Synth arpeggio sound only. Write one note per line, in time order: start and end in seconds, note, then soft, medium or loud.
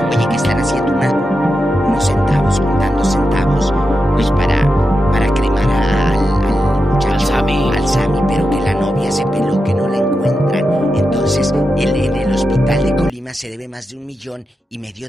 0.01 0.08 F3 medium
0.15 0.20 A#2 medium
0.30 0.37 A#3 medium
0.44 0.52 G2 medium
0.58 0.63 D4 medium
0.73 0.80 G3 medium
0.87 0.99 D4 medium
1.02 1.13 C3 medium
1.16 1.24 D3 loud
1.30 1.35 G3 medium
1.45 1.52 F3 medium
1.59 1.67 D4 medium
1.73 1.78 G2 medium
1.88 1.96 A#3 medium
2.02 2.14 G2 medium
2.17 2.24 G2 medium
2.31 2.39 D3 loud
2.45 2.50 G2 medium
2.60 2.72 G3 medium
2.74 2.82 G2 medium
2.89 2.93 D4 medium
3.03 3.11 G3 medium
3.18 3.29 D4 medium
3.32 3.44 C3 medium
3.47 3.54 D3 medium
3.61 3.66 G3 medium
3.75 3.83 F3 medium
3.90 3.98 D4 medium
4.04 4.09 G2 medium
4.19 4.27 A#3 medium
4.33 4.45 G2 medium
4.48 4.55 G2 medium
4.62 4.70 D3 loud
4.76 4.81 G2 loud
4.91 5.02 G3 medium
5.05 5.13 G2 medium
5.20 5.24 D4 medium
5.34 5.42 G3 medium
5.48 5.60 D4 medium
5.63 5.75 C3 medium
5.77 5.85 D3 loud
5.92 5.96 G3 medium
6.06 6.14 F3 medium
6.20 6.28 D4 medium
6.35 6.40 G2 medium
6.49 6.57 A#3 medium
6.64 6.75 G2 medium
6.78 6.86 G2 medium
6.92 7.00 D3 loud
7.07 7.12 G2 loud
7.21 7.33 G3 medium
7.36 7.44 G2 medium
7.50 7.55 D4 medium
7.65 7.73 G3 medium
7.79 7.91 D4 medium
7.94 8.05 C3 medium
8.08 8.16 D3 medium
8.23 8.27 G3 medium
8.37 8.45 F3 medium
8.52 8.59 D4 medium
8.66 8.71 G2 medium
8.81 8.85 G3 medium
8.95 8.99 D3 medium
9.10 9.17 D4 medium
9.24 9.31 D3 medium
9.38 9.46 A#2 loud
9.53 9.60 G3 medium
9.67 9.75 G2 medium
9.82 9.89 D3 medium
9.96 10.04 G3 medium
10.11 10.22 D4 medium
10.25 10.36 C3 medium
10.39 10.47 D3 loud
10.54 10.58 G3 medium
10.68 10.76 F3 medium
10.82 10.90 D4 medium
10.97 11.01 G2 medium
11.11 11.19 A#3 medium
11.26 11.37 G2 medium
11.40 11.48 G2 medium
11.55 11.62 D3 loud
11.69 11.73 G2 loud
11.83 11.95 G3 medium
11.98 12.05 G2 medium
12.12 12.20 D3 medium
12.26 12.34 G3 medium
12.41 12.52 D4 medium
12.55 12.67 C3 medium
12.70 12.77 D3 loud
12.84 12.89 G3 medium
12.99 13.06 F3 medium